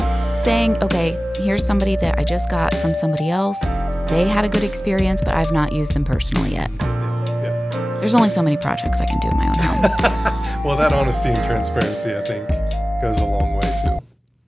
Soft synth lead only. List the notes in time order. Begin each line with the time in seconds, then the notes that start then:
0.01 F5
0.24 D5
0.92 C5
1.83 D5
2.29 F5
2.52 D5
3.20 G5
3.65 F5
3.88 D5
4.56 C5
5.02 D5
7.21 C#5
7.28 D5
7.74 C5
8.19 D5
8.65 F5
9.10 A5
10.46 G5
11.14 F5
11.82 D5
12.51 D#5
12.73 F5